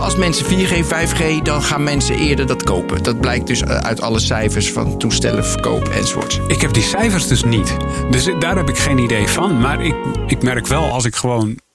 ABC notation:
X:1
M:4/4
L:1/16
Q:"Swing 16ths" 1/4=110
K:F#
V:1 name="Alto saxophone"
c2 A4 G2 F2 E4 G2 | A8 z8 | z6 d4 c6 | B4 z2 A c4 z B2 c2 |
c2 A2 E4 A4 z2 G z |]
V:2 name="Tine electric piano"
[E,G,A,CG]2 z [E,G,A,CD]3 z [E,G,A,CD]6 z3 | [E,G,B,CG]2 z [E,G,B,Cc]3 z [E,G,B,CG]6 z3 | [F,A,CDG]2 z [F,A,CDF]3 z [F,A,CDA]6 z3 | [F,G,B,CG]2 z [F,A,B,CG]3 z [F,A,B,CG] [E,B,CDG]6 z2 |
[F,A,CEG]2 z [F,A,CEG]3 z [F,A,CEA]6 z3 |]
V:3 name="Fingered electric bass" clef=bass
A,,,2 z A,,, z C,, z B,,,2 z A,,,2 z2 B,,,2 | C,,2 z C,, z E,, z D,,2 z C,,2 z2 E,,,2 | F,,,2 z F,,, z A,,, z G,,,2 z F,,,2 z2 F,,,2 | G,,,2 z G,,, z B,,, z A,,, C,,2 C,,2 z2 E,,,2 |
F,,,2 z F,,, z2 A,,,3 z G,,,2 z2 C,,2 |]